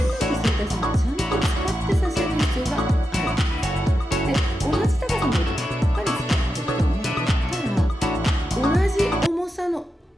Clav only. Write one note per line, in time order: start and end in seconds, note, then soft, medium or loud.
0.20 0.79 A3 medium
0.20 0.80 D4 medium
0.20 0.80 E4 medium
0.20 0.80 F#4 medium
0.20 0.80 C#5 medium
0.82 0.96 A3 loud
0.82 0.96 D4 medium
0.82 0.96 E4 medium
0.82 0.96 F#4 medium
0.82 0.97 C#5 loud
1.31 1.41 A3 medium
1.31 1.41 D4 medium
1.31 1.41 E4 medium
1.31 1.42 F#4 medium
1.31 1.42 C#5 medium
1.43 1.52 E4 medium
1.43 1.53 C#5 loud
1.56 1.64 A3 medium
1.56 1.64 D4 medium
1.56 1.65 E4 medium
1.56 1.65 F#4 medium
1.56 1.65 C#5 loud
1.92 2.14 A3 medium
1.92 2.14 D4 medium
1.92 2.14 E4 medium
1.92 2.14 F#4 medium
1.92 2.14 E5 medium
2.16 2.25 A3 loud
2.16 2.26 D4 medium
2.16 2.26 E4 medium
2.16 2.26 F#4 medium
2.16 2.26 C#5 loud
2.77 2.88 A3 medium
2.77 2.88 D4 medium
2.77 2.88 E4 medium
2.77 2.88 F#4 medium
2.77 2.88 C#5 medium
2.89 3.04 D4 medium
2.89 3.04 E4 medium
2.89 3.04 F#4 medium
2.89 3.04 C#5 loud
3.86 3.96 A3 loud
3.86 3.96 C#4 loud
3.86 3.96 E4 medium
3.86 3.96 F#4 medium
3.86 3.96 C#5 loud
4.11 4.70 A3 medium
4.11 4.70 C#4 medium
4.11 4.70 E4 medium
4.11 4.70 F#4 medium
4.11 4.70 C#5 medium
4.72 4.86 A3 medium
4.72 4.87 C#4 medium
4.72 4.87 E4 medium
4.72 4.87 F#4 medium
4.72 4.87 C#5 loud
5.22 5.32 A3 medium
5.22 5.32 C#4 medium
5.22 5.32 E4 medium
5.22 5.32 F#4 medium
5.22 5.32 C#5 medium
5.33 5.43 A3 medium
5.33 5.43 C#4 medium
5.33 5.43 E4 medium
5.33 5.43 F#4 medium
5.33 5.43 C#5 loud
5.46 5.54 A3 medium
5.46 5.55 C#4 medium
5.46 5.55 E4 medium
5.46 5.55 F#4 medium
5.46 5.55 C#5 loud
5.82 6.04 B3 medium
5.82 6.04 D4 medium
5.82 6.04 E4 medium
5.82 6.04 A4 medium
5.82 6.04 E5 medium
6.06 6.16 B3 medium
6.06 6.16 D4 medium
6.06 6.16 E4 medium
6.06 6.16 A4 medium
6.06 6.16 C#5 loud
6.68 6.78 B3 medium
6.68 6.78 D4 medium
6.68 6.78 E4 medium
6.68 6.78 A4 medium
6.68 6.78 C#5 medium
6.79 6.94 B3 loud
6.79 6.94 E4 medium
6.79 6.94 A4 medium
6.79 6.95 C#5 loud
7.77 7.87 A3 loud
7.77 7.87 D4 loud
7.77 7.87 E4 medium
7.77 7.87 F#4 medium
7.77 7.87 C#5 loud
8.01 8.60 A3 medium
8.01 8.60 D4 medium
8.01 8.61 E4 medium
8.01 8.61 F#4 medium
8.01 8.61 C#5 medium
8.63 8.77 A3 loud
8.63 8.77 D4 medium
8.63 8.77 E4 medium
8.63 8.77 F#4 medium
8.63 8.77 C#5 loud
9.12 9.22 A3 medium
9.12 9.22 D4 medium
9.12 9.22 E4 medium
9.12 9.22 F#4 medium
9.12 9.22 C#5 medium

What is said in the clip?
く声帯様をちゃんと使って差し上げる必要があるわけです。で同じ高さの音ばっかり使ってるとまあ言ったら同じ重さの